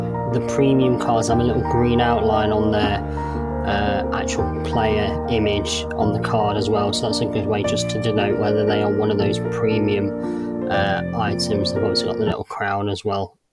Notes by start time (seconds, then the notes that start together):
Already playing: A#1 A#4 F5
0.14 A#5
0.31 A#3 A#4
0.47 D5
0.66 D#5
0.82 D4 D5
0.99 A#4
1.14 D5
1.30 D#2 G5
1.47 A#4
1.65 A#5
1.82 A#3 A#4
1.99 D#5
2.17 F5
2.33 D#4 D#5
2.50 A#4
2.67 D#5
2.83 D2 F5
3.00 A#4
3.17 A#5
3.35 A#3 A#4
3.51 C5
3.70 D5
3.87 C4 C5
4.03 A#4
4.21 C5
4.38 D#2 G5
4.56 A#4
4.73 A#5
4.91 A#3 A#4
5.08 D#5
5.25 F5
5.44 D#4 D#5
5.63 A#4
5.83 D#5
6.01 A#1 F5
6.20 A#4
6.39 A#5
6.57 A#3 A#4
6.75 D5
6.92 D#5
7.11 D4 D5
7.29 A#4
7.46 D5
7.64 A#1 D5
8.16 A#3 D4 F4
8.30 A#4
8.42 C5
8.68 A#3 D4 F4 A#4
9.19 A#1 A4
9.45 A#4
9.71 A#3 D4 F4
10.23 A#3 D4 F4
10.61 C5
10.73 F1 F2 D5
11.26 A#3 C4 F4
11.51 C5
11.76 A#3 C4 F4 A#4
12.26 F1 F2 A4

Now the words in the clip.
the premium cards have a little green outline on their uh, actual player image on the card as well. So that's a good way just to denote whether they are one of those premium uh, items. They've obviously got the little crown as well